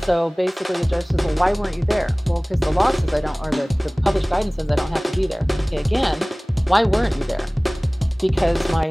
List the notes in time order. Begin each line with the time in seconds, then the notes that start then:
Already playing: D1
0.03 snare, closed hi-hat
0.47 snare
0.57 snare
0.65 snare
0.75 snare
0.83 D1, kick, closed hi-hat
0.92 snare
1.01 closed hi-hat
1.10 G1, kick
1.19 snare, closed hi-hat
1.28 snare
1.36 D1, snare, closed hi-hat
1.46 snare
1.55 closed hi-hat
1.64 snare
1.73 closed hi-hat
1.82 kick
1.90 snare, closed hi-hat
2.00 closed hi-hat
2.09 kick, closed hi-hat
2.18 closed hi-hat
2.26 D1, kick, closed hi-hat
2.36 closed hi-hat
2.44 closed hi-hat
2.54 G1, kick
2.62 snare, closed hi-hat
2.72 snare
2.80 D1, snare, closed hi-hat
2.85 snare, closed hi-hat
2.90 snare, closed hi-hat
2.94 snare, closed hi-hat
2.98 kick, closed hi-hat
3.08 snare
3.17 closed hi-hat
3.26 snare
3.35 closed hi-hat
3.44 closed hi-hat
3.52 snare, closed hi-hat
3.70 D1, kick, closed hi-hat
3.80 snare
3.88 closed hi-hat
3.98 G1, kick
4.06 snare, closed hi-hat
4.16 snare
4.24 D1, snare, closed hi-hat
4.33 snare
4.42 closed hi-hat
4.60 closed hi-hat
4.69 kick
4.77 snare, closed hi-hat
4.87 closed hi-hat
4.95 snare, closed hi-hat
5.05 snare, closed hi-hat
5.13 D1, kick, closed hi-hat
5.23 closed hi-hat
5.31 closed hi-hat
5.41 G1, kick
5.49 snare, closed hi-hat
5.59 snare
5.67 D1, closed hi-hat
5.77 snare
5.85 kick, closed hi-hat
5.95 snare
6.03 G1, snare, closed hi-hat
6.13 snare
6.21 snare, closed hi-hat
6.31 snare
6.39 closed hi-hat
6.49 kick
6.57 D1, kick, closed hi-hat
6.67 snare
6.75 closed hi-hat
6.85 G1, kick
6.93 snare, closed hi-hat
7.03 snare
7.11 D1, snare, closed hi-hat
7.21 snare
7.29 closed hi-hat
7.39 snare
7.47 closed hi-hat
7.57 kick
7.65 snare, closed hi-hat
7.75 closed hi-hat
7.83 kick, closed hi-hat
7.93 closed hi-hat
8.01 D1, kick, closed hi-hat
8.11 closed hi-hat
8.20 closed hi-hat
8.29 G1, kick
8.37 snare, closed hi-hat
8.47 snare
8.55 D1, snare, closed hi-hat
8.60 snare, closed hi-hat
8.65 snare, closed hi-hat
8.69 snare, closed hi-hat
8.73 kick, closed hi-hat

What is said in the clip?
so basically the judge says, Well, why weren't you there? Well, because the law says I don't, or the, the published guidance says I don't have to be there. Okay, again, why weren't you there? Because my